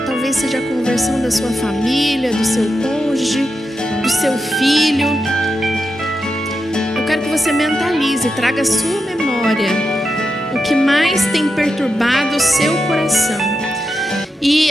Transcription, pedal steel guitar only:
0.11 C#5
0.35 A4
4.04 F#5
4.52 G5
4.77 A5
5.01 A5
5.25 G5
5.62 G5
5.99 E5
6.23 C#5
6.96 D5
7.45 E5
7.69 F#5
7.94 C#5
9.20 C#5
9.44 E5
9.56 C#5
9.68 D5
10.05 E5
10.56 D5
11.05 C#5
11.17 B4
12.14 D5
12.40 E5
12.53 C#5
12.90 D5
13.15 F#5
13.40 A5
13.64 A5
13.88 G5

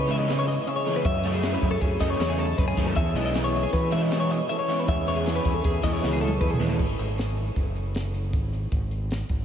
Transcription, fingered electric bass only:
Already playing: C#3
1.05 F#2
1.62 F#2
1.81 F#2
2.01 F#2
2.19 E2
2.58 F#2
2.77 F#2
2.97 E2
3.14 B1
3.73 E3
4.88 E2
5.45 E2
5.65 E2
5.83 E2
6.03 C#2
6.40 E2
6.59 D#2
6.80 G#1
6.99 G#1
7.56 F#1
8.33 G#1
8.72 G#1
9.30 G#1

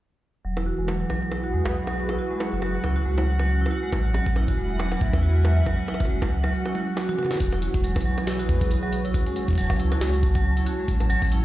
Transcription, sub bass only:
0.45 E1
0.79 E1
1.10 B1
1.53 E2
1.66 B1
2.53 F#1
2.84 C#2
3.06 C#2
3.93 A1
4.26 A1
4.58 E1
5.01 A2
5.13 E2
6.00 F#1
6.32 C#2
7.40 E1
7.74 E1
8.06 B1
8.49 E2
8.61 B1
9.48 F#1
9.80 C#2
10.01 C#2
10.88 A1
11.22 A1

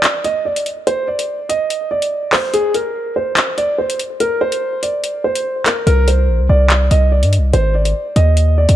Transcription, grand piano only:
Already playing: D5
0.25 D#5
0.45 D5
0.87 C5
1.08 D5
1.49 D#5
1.91 D5
2.33 C5
2.54 G#4
2.74 A#4
3.16 C5
3.58 D5
3.78 C5
4.20 A#4
4.41 C5
4.83 D5
5.24 C5
5.66 A#4
5.87 A#4
6.08 C5
6.49 D5
6.91 D#5
7.12 D5
7.53 C5
7.75 D5
8.16 D#5
8.58 D5

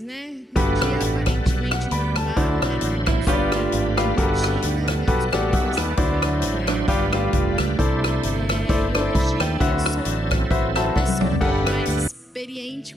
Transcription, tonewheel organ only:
0.56 G3 B3 A4 F#5
1.72 F#5
1.92 D5
2.18 A4
2.37 F#3 D4 E4 C5
3.28 G3 D4 F4 B4
4.16 G3 B3 A4 F#5
5.52 E5
5.78 D5
5.98 F#3 D4 E4 C5
6.89 G3 D4 F4 B4
7.80 A3 D4 E4 C5
8.94 G5
9.15 E5
9.41 A5
9.58 F#3 C4 E4 A4
11.41 G3 B3 A4 F#5

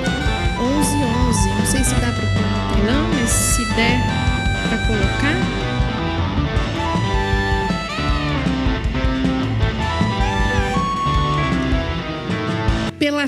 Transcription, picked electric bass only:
0.08 C2
0.18 D2
0.27 A2
0.37 F2
0.65 G1
0.83 G1
1.02 E1
1.30 G1
1.51 G1
1.69 G1
1.87 B1
1.97 G1
2.17 G1
2.36 G1
2.74 A1
3.22 G1
3.31 G1
3.70 G1
3.90 G1
4.08 E1
4.38 G1
4.56 G1
4.75 G1
4.94 B1
5.04 A1
5.32 B1
5.42 G1
5.61 B1
5.88 A1
6.00 E2
6.18 E1
6.28 G1
6.37 D2
6.47 A1
6.56 A1
6.67 A1
6.77 E2
6.93 A1
7.05 G2
7.61 muted picked electric bass stroke
7.98 D2
8.37 C2
8.66 A1
8.76 muted picked electric bass stroke
8.95 C2
9.42 A1
9.62 A1
9.70 A1
9.81 E2
10.00 A1
10.08 G2
10.68 muted picked electric bass stroke
11.06 D2
11.43 C2
11.72 E2
12.68 A1

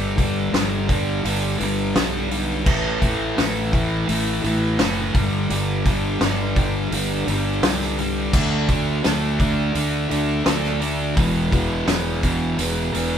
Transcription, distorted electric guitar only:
Already playing: G2 D3 G3
0.16 G2 D3 G3
0.53 G2 D3 G3
0.89 G2 D3 G3
1.24 G2 D3 G3
1.58 G2 D3 G3
1.94 G2 D3 G3
2.30 G2 D3 G3
2.66 A2 E3 A3
3.02 A2 E3 A3
3.37 A2 E3 A3
3.72 A2 E3 A3
4.08 A2 E3 A3
4.43 A2 E3 A3
4.79 A2 E3 A3
5.14 G2 D3 G3
5.51 G2 D3 G3
5.86 G2 D3 G3
6.22 G2 D3 G3
6.56 G2 D3 G3
6.92 G2 D3 G3
7.27 G2 D3 G3
7.64 G2 D3 G3
7.98 G2 D3 G3
8.34 D3 A3 D4
8.69 D3 A3 D4
9.04 D3 A3 D4
9.39 D3 A3 D4
9.75 D3 A3 D4
10.10 D3 A3 D4
10.45 D3 A3 D4
10.80 D3 A3 D4
11.15 E2 B2 E3
11.51 E2 B2 E3
11.87 E2 B2 E3
12.23 E2 B2 E3
12.59 E2 B2 E3
12.93 E2 B2 E3

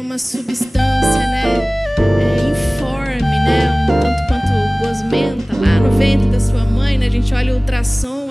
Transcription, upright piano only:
1.02 E3 A3 D4 G4 C5
1.42 F3 A#3 E4 A4 D5
1.97 C3 F3 A#3 E4 A4
3.46 C3 F3 A#3 E4 A4
3.88 D3 G3 C4 F4 A#4
5.11 D3 G3 C4 F4 A#4
5.54 G2
5.61 G3
5.67 A#3
5.73 F4
5.79 A4

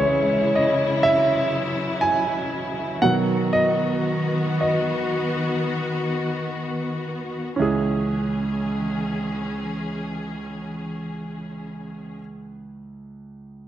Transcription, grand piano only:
Already playing: C#3 E3 G#3 C#5 E5
0.55 D#5
1.03 E5
2.01 G#5
3.02 B2 D#3 F#3 F#5
3.53 D#5
4.61 D#5
7.56 C#2 C#4 E4
7.62 G#4

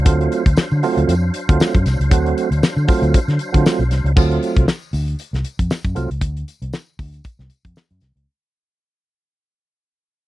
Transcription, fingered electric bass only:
0.06 D2
0.46 D2
0.72 D3
0.97 D2
1.08 F2
1.49 D2
1.75 F#2
1.86 C2
2.00 C#2
2.11 D2
2.51 D2
2.62 muted fingered electric bass stroke
2.77 D3
3.02 D2
3.28 D3
3.54 D3
3.79 B1
3.90 C2
4.04 C#2
4.17 D2
4.57 C2
4.93 D2
5.33 C2
5.59 F2
5.85 F#2
5.96 C2
6.11 C#2
6.21 D2
6.62 C2
6.99 D2
7.39 C2
7.65 F2
7.91 F#2
8.01 C2
8.16 C#2

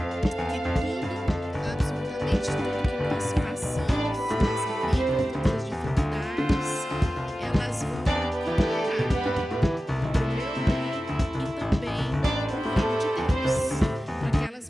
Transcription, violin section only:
Already playing: C4 A4 F5
1.53 B3 G4 D5
3.89 D4 D5
4.16 B3 B4
4.43 A3 A4
4.95 C4 C5
8.07 D4 D5
8.32 B3 B4
8.58 A3 A4
9.10 B3 B4
12.23 D4 D5
12.50 B3 B4
12.77 A3 A4
13.30 C4 C5

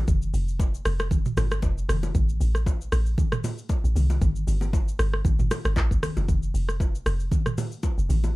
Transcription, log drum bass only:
0.08 F1
0.34 F1
0.85 F1
1.37 G1
1.63 F1
1.89 F1
2.15 A1
2.41 A1
2.92 A1
3.84 A1
3.96 C2
4.22 G1
4.47 G1
4.99 G1
5.25 A1
5.39 G1
5.65 G1
5.76 A1
5.91 G1
6.17 F1
6.29 F1
6.54 F1
7.06 F1
7.98 F1
8.09 A1

